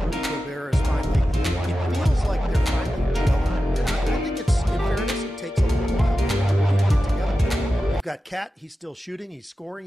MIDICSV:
0, 0, Header, 1, 6, 480
1, 0, Start_track
1, 0, Tempo, 606061
1, 1630, Time_signature, 4, 2, 24, 8
1, 6338, End_track
2, 0, Start_track
2, 0, Title_t, "String section"
2, 0, Program_c, 0, 48
2, 0, Note_on_c, 0, 65, 78
2, 0, Note_on_c, 0, 67, 57
2, 0, Note_on_c, 0, 72, 68
2, 0, Note_on_c, 0, 74, 88
2, 0, Note_on_c, 0, 77, 64
2, 85, Note_on_c, 0, 70, 77
2, 342, Note_off_c, 0, 67, 0
2, 373, Note_off_c, 0, 72, 0
2, 1247, Note_off_c, 0, 77, 0
2, 6338, Note_off_c, 0, 65, 0
2, 6338, Note_off_c, 0, 70, 0
2, 6338, Note_off_c, 0, 74, 0
2, 6338, End_track
3, 0, Start_track
3, 0, Title_t, "Clean electric guitar"
3, 0, Program_c, 1, 27
3, 94, Note_on_c, 1, 70, 110
3, 99, Note_on_c, 1, 65, 77
3, 101, Note_on_c, 1, 63, 80
3, 105, Note_on_c, 1, 60, 92
3, 316, Note_off_c, 1, 63, 0
3, 316, Note_off_c, 1, 70, 0
3, 317, Note_off_c, 1, 60, 0
3, 317, Note_off_c, 1, 65, 0
3, 575, Note_on_c, 1, 70, 106
3, 578, Note_on_c, 1, 65, 83
3, 582, Note_on_c, 1, 63, 82
3, 584, Note_on_c, 1, 60, 79
3, 1022, Note_off_c, 1, 65, 0
3, 1023, Note_off_c, 1, 60, 0
3, 1023, Note_off_c, 1, 63, 0
3, 1023, Note_off_c, 1, 70, 0
3, 1055, Note_on_c, 1, 72, 98
3, 1058, Note_on_c, 1, 65, 79
3, 1061, Note_on_c, 1, 63, 74
3, 1065, Note_on_c, 1, 60, 74
3, 1173, Note_off_c, 1, 60, 0
3, 1173, Note_off_c, 1, 63, 0
3, 1173, Note_off_c, 1, 65, 0
3, 1173, Note_off_c, 1, 72, 0
3, 2016, Note_on_c, 1, 70, 100
3, 2018, Note_on_c, 1, 65, 79
3, 2023, Note_on_c, 1, 63, 75
3, 2026, Note_on_c, 1, 60, 84
3, 2237, Note_off_c, 1, 60, 0
3, 2237, Note_off_c, 1, 63, 0
3, 2237, Note_off_c, 1, 65, 0
3, 2237, Note_off_c, 1, 70, 0
3, 2496, Note_on_c, 1, 70, 104
3, 2498, Note_on_c, 1, 65, 83
3, 2501, Note_on_c, 1, 63, 82
3, 2505, Note_on_c, 1, 60, 85
3, 2942, Note_off_c, 1, 60, 0
3, 2942, Note_off_c, 1, 63, 0
3, 2942, Note_off_c, 1, 65, 0
3, 2943, Note_off_c, 1, 70, 0
3, 3215, Note_on_c, 1, 69, 96
3, 3218, Note_on_c, 1, 65, 78
3, 3220, Note_on_c, 1, 63, 72
3, 3225, Note_on_c, 1, 60, 73
3, 3295, Note_off_c, 1, 63, 0
3, 3296, Note_off_c, 1, 60, 0
3, 3296, Note_off_c, 1, 65, 0
3, 3296, Note_off_c, 1, 69, 0
3, 3305, Note_on_c, 1, 74, 97
3, 3308, Note_on_c, 1, 65, 74
3, 3312, Note_on_c, 1, 63, 70
3, 3315, Note_on_c, 1, 60, 76
3, 3472, Note_off_c, 1, 60, 0
3, 3472, Note_off_c, 1, 65, 0
3, 3472, Note_off_c, 1, 74, 0
3, 3473, Note_off_c, 1, 63, 0
3, 3936, Note_on_c, 1, 69, 102
3, 3938, Note_on_c, 1, 67, 74
3, 3941, Note_on_c, 1, 65, 77
3, 3944, Note_on_c, 1, 58, 79
3, 4156, Note_off_c, 1, 67, 0
3, 4157, Note_off_c, 1, 58, 0
3, 4157, Note_off_c, 1, 65, 0
3, 4157, Note_off_c, 1, 69, 0
3, 4413, Note_on_c, 1, 69, 108
3, 4415, Note_on_c, 1, 67, 86
3, 4421, Note_on_c, 1, 65, 70
3, 4424, Note_on_c, 1, 58, 84
3, 4862, Note_off_c, 1, 58, 0
3, 4862, Note_off_c, 1, 65, 0
3, 4862, Note_off_c, 1, 67, 0
3, 4862, Note_off_c, 1, 69, 0
3, 4893, Note_on_c, 1, 70, 106
3, 4898, Note_on_c, 1, 67, 77
3, 4900, Note_on_c, 1, 65, 76
3, 4905, Note_on_c, 1, 58, 83
3, 5013, Note_off_c, 1, 58, 0
3, 5013, Note_off_c, 1, 65, 0
3, 5013, Note_off_c, 1, 67, 0
3, 5013, Note_off_c, 1, 70, 0
3, 5853, Note_on_c, 1, 69, 100
3, 5857, Note_on_c, 1, 67, 78
3, 5860, Note_on_c, 1, 65, 74
3, 5864, Note_on_c, 1, 58, 80
3, 6076, Note_off_c, 1, 58, 0
3, 6076, Note_off_c, 1, 65, 0
3, 6076, Note_off_c, 1, 67, 0
3, 6076, Note_off_c, 1, 69, 0
3, 6338, End_track
4, 0, Start_track
4, 0, Title_t, "Tenor saxophone"
4, 0, Program_c, 2, 66
4, 3550, Note_on_c, 2, 65, 83
4, 3645, Note_off_c, 2, 65, 0
4, 3702, Note_on_c, 2, 65, 74
4, 3759, Note_off_c, 2, 65, 0
4, 3793, Note_on_c, 2, 67, 90
4, 4000, Note_off_c, 2, 67, 0
4, 4752, Note_on_c, 2, 65, 88
4, 4960, Note_off_c, 2, 65, 0
4, 5468, Note_on_c, 2, 62, 84
4, 5564, Note_off_c, 2, 62, 0
4, 5620, Note_on_c, 2, 62, 70
4, 5678, Note_off_c, 2, 62, 0
4, 6338, End_track
5, 0, Start_track
5, 0, Title_t, "Wobble bass"
5, 0, Program_c, 3, 39
5, 577, Note_on_c, 3, 34, 95
5, 794, Note_off_c, 3, 34, 0
5, 819, Note_on_c, 3, 27, 96
5, 1035, Note_off_c, 3, 27, 0
5, 1060, Note_on_c, 3, 34, 92
5, 1136, Note_off_c, 3, 34, 0
5, 1148, Note_on_c, 3, 41, 93
5, 1614, Note_off_c, 3, 41, 0
5, 1629, Note_on_c, 3, 29, 96
5, 1994, Note_off_c, 3, 29, 0
5, 2017, Note_on_c, 3, 34, 90
5, 2234, Note_off_c, 3, 34, 0
5, 2260, Note_on_c, 3, 34, 95
5, 2336, Note_off_c, 3, 34, 0
5, 2352, Note_on_c, 3, 29, 96
5, 3056, Note_off_c, 3, 29, 0
5, 3070, Note_on_c, 3, 29, 97
5, 3295, Note_off_c, 3, 29, 0
5, 3548, Note_on_c, 3, 31, 97
5, 3914, Note_off_c, 3, 31, 0
5, 4415, Note_on_c, 3, 36, 99
5, 4633, Note_off_c, 3, 36, 0
5, 4659, Note_on_c, 3, 29, 97
5, 4875, Note_off_c, 3, 29, 0
5, 4898, Note_on_c, 3, 36, 94
5, 4975, Note_off_c, 3, 36, 0
5, 4989, Note_on_c, 3, 43, 93
5, 5455, Note_off_c, 3, 43, 0
5, 5467, Note_on_c, 3, 31, 98
5, 5834, Note_off_c, 3, 31, 0
5, 5856, Note_on_c, 3, 36, 89
5, 6074, Note_off_c, 3, 36, 0
5, 6101, Note_on_c, 3, 34, 99
5, 6176, Note_off_c, 3, 34, 0
5, 6192, Note_on_c, 3, 31, 92
5, 6338, Note_off_c, 3, 31, 0
5, 6338, End_track
6, 0, Start_track
6, 0, Title_t, "Drums"
6, 100, Note_on_c, 9, 37, 47
6, 100, Note_on_c, 9, 42, 52
6, 179, Note_off_c, 9, 37, 0
6, 179, Note_off_c, 9, 42, 0
6, 191, Note_on_c, 9, 39, 119
6, 191, Note_on_c, 9, 42, 65
6, 270, Note_off_c, 9, 39, 0
6, 270, Note_off_c, 9, 42, 0
6, 578, Note_on_c, 9, 36, 110
6, 580, Note_on_c, 9, 42, 51
6, 657, Note_off_c, 9, 36, 0
6, 659, Note_off_c, 9, 42, 0
6, 671, Note_on_c, 9, 37, 37
6, 671, Note_on_c, 9, 42, 64
6, 750, Note_off_c, 9, 37, 0
6, 750, Note_off_c, 9, 42, 0
6, 818, Note_on_c, 9, 42, 38
6, 898, Note_off_c, 9, 42, 0
6, 909, Note_on_c, 9, 36, 103
6, 988, Note_off_c, 9, 36, 0
6, 1059, Note_on_c, 9, 42, 52
6, 1138, Note_off_c, 9, 42, 0
6, 1150, Note_on_c, 9, 39, 117
6, 1150, Note_on_c, 9, 42, 64
6, 1229, Note_off_c, 9, 39, 0
6, 1229, Note_off_c, 9, 42, 0
6, 1300, Note_on_c, 9, 42, 39
6, 1379, Note_off_c, 9, 42, 0
6, 1541, Note_on_c, 9, 37, 36
6, 1541, Note_on_c, 9, 42, 52
6, 1620, Note_off_c, 9, 37, 0
6, 1620, Note_off_c, 9, 42, 0
6, 1628, Note_on_c, 9, 36, 112
6, 1632, Note_on_c, 9, 42, 59
6, 1707, Note_off_c, 9, 36, 0
6, 1711, Note_off_c, 9, 42, 0
6, 1782, Note_on_c, 9, 42, 34
6, 1861, Note_off_c, 9, 42, 0
6, 2017, Note_on_c, 9, 36, 61
6, 2021, Note_on_c, 9, 37, 45
6, 2021, Note_on_c, 9, 42, 48
6, 2096, Note_off_c, 9, 36, 0
6, 2100, Note_off_c, 9, 37, 0
6, 2100, Note_off_c, 9, 42, 0
6, 2111, Note_on_c, 9, 39, 117
6, 2111, Note_on_c, 9, 42, 61
6, 2191, Note_off_c, 9, 39, 0
6, 2191, Note_off_c, 9, 42, 0
6, 2261, Note_on_c, 9, 42, 32
6, 2340, Note_off_c, 9, 42, 0
6, 2499, Note_on_c, 9, 42, 47
6, 2578, Note_off_c, 9, 42, 0
6, 2588, Note_on_c, 9, 36, 106
6, 2590, Note_on_c, 9, 42, 61
6, 2667, Note_off_c, 9, 36, 0
6, 2669, Note_off_c, 9, 42, 0
6, 2739, Note_on_c, 9, 42, 36
6, 2819, Note_off_c, 9, 42, 0
6, 2830, Note_on_c, 9, 37, 50
6, 2909, Note_off_c, 9, 37, 0
6, 2979, Note_on_c, 9, 42, 51
6, 3058, Note_off_c, 9, 42, 0
6, 3070, Note_on_c, 9, 39, 116
6, 3070, Note_on_c, 9, 42, 62
6, 3149, Note_off_c, 9, 39, 0
6, 3149, Note_off_c, 9, 42, 0
6, 3219, Note_on_c, 9, 42, 35
6, 3299, Note_off_c, 9, 42, 0
6, 3460, Note_on_c, 9, 42, 51
6, 3539, Note_off_c, 9, 42, 0
6, 3547, Note_on_c, 9, 36, 106
6, 3550, Note_on_c, 9, 42, 57
6, 3626, Note_off_c, 9, 36, 0
6, 3629, Note_off_c, 9, 42, 0
6, 3700, Note_on_c, 9, 42, 34
6, 3779, Note_off_c, 9, 42, 0
6, 3939, Note_on_c, 9, 37, 46
6, 3939, Note_on_c, 9, 42, 46
6, 4018, Note_off_c, 9, 37, 0
6, 4018, Note_off_c, 9, 42, 0
6, 4030, Note_on_c, 9, 39, 112
6, 4030, Note_on_c, 9, 42, 62
6, 4109, Note_off_c, 9, 39, 0
6, 4109, Note_off_c, 9, 42, 0
6, 4416, Note_on_c, 9, 36, 100
6, 4419, Note_on_c, 9, 42, 47
6, 4495, Note_off_c, 9, 36, 0
6, 4498, Note_off_c, 9, 42, 0
6, 4510, Note_on_c, 9, 37, 38
6, 4510, Note_on_c, 9, 42, 63
6, 4589, Note_off_c, 9, 37, 0
6, 4589, Note_off_c, 9, 42, 0
6, 4659, Note_on_c, 9, 42, 34
6, 4738, Note_off_c, 9, 42, 0
6, 4747, Note_on_c, 9, 36, 98
6, 4826, Note_off_c, 9, 36, 0
6, 4898, Note_on_c, 9, 42, 50
6, 4977, Note_off_c, 9, 42, 0
6, 4989, Note_on_c, 9, 39, 115
6, 4989, Note_on_c, 9, 42, 60
6, 5068, Note_off_c, 9, 39, 0
6, 5068, Note_off_c, 9, 42, 0
6, 5138, Note_on_c, 9, 42, 35
6, 5218, Note_off_c, 9, 42, 0
6, 5378, Note_on_c, 9, 37, 36
6, 5378, Note_on_c, 9, 42, 48
6, 5457, Note_off_c, 9, 37, 0
6, 5457, Note_off_c, 9, 42, 0
6, 5467, Note_on_c, 9, 36, 110
6, 5468, Note_on_c, 9, 42, 59
6, 5546, Note_off_c, 9, 36, 0
6, 5547, Note_off_c, 9, 42, 0
6, 5618, Note_on_c, 9, 42, 35
6, 5697, Note_off_c, 9, 42, 0
6, 5856, Note_on_c, 9, 36, 59
6, 5858, Note_on_c, 9, 37, 47
6, 5858, Note_on_c, 9, 42, 45
6, 5935, Note_off_c, 9, 36, 0
6, 5937, Note_off_c, 9, 37, 0
6, 5937, Note_off_c, 9, 42, 0
6, 5949, Note_on_c, 9, 39, 110
6, 5949, Note_on_c, 9, 42, 62
6, 6028, Note_off_c, 9, 39, 0
6, 6028, Note_off_c, 9, 42, 0
6, 6338, End_track
0, 0, End_of_file